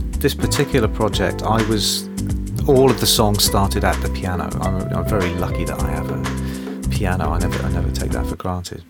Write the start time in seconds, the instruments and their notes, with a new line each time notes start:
Already playing: hollow-body jazz guitar F#3 C4 E4 B4
0.13 upright bass D2, shaker
0.39 upright bass A1, hollow-body jazz guitar F#3 C4, shaker
0.43 hollow-body jazz guitar E4 B4
0.55 clap, shaker
0.71 upright bass D2, shaker
0.84 kick
1.01 shaker
1.10 upright bass G1, hollow-body jazz guitar G3 B3 F4, kick, shaker
1.16 hollow-body jazz guitar A4
1.30 shaker
1.59 clap, shaker
1.71 shaker
1.89 shaker
2.17 upright bass G1, shaker
2.29 kick, shaker
2.47 shaker
2.59 upright bass D2, kick
2.73 upright bass G1, hollow-body jazz guitar G3 B3, shaker
2.77 hollow-body jazz guitar F4 A4
2.89 clap, shaker
3.06 shaker
3.17 kick
3.34 shaker
3.43 upright bass C2, hollow-body jazz guitar G3 C4 E4, kick, shaker
3.48 clean electric guitar B4, hollow-body jazz guitar B4
3.64 shaker
3.76 high bongo
3.92 clap, high bongo, shaker
4.05 shaker
4.22 shaker
4.34 high bongo
4.51 upright bass C2, shaker
4.62 upright bass C2, clean electric guitar E5, kick, shaker
4.80 upright bass C2, shaker
5.06 upright bass G1, hollow-body jazz guitar G3 C4 E4, shaker
5.12 hollow-body jazz guitar B4
5.21 clean electric guitar D5, clap, shaker
5.38 upright bass C2, shaker
5.50 clean electric guitar C5, kick
5.67 shaker
5.77 upright bass C2, hollow-body jazz guitar G3 C4, kick, shaker
5.81 hollow-body jazz guitar E4 B4
5.96 shaker
6.09 high bongo
6.25 clap, high bongo, shaker
6.37 shaker
6.54 shaker
6.67 high bongo
6.83 upright bass C2, shaker
6.95 kick, shaker
7.12 shaker
7.24 upright bass G1, kick, high bongo
7.39 upright bass C2, hollow-body jazz guitar G3 C4 E4, shaker
7.44 hollow-body jazz guitar B4
7.53 clap, shaker
7.70 shaker
7.82 kick
7.99 shaker
8.09 upright bass D2, hollow-body jazz guitar F#3 C4 E4, kick, shaker
8.15 hollow-body jazz guitar B4
8.29 shaker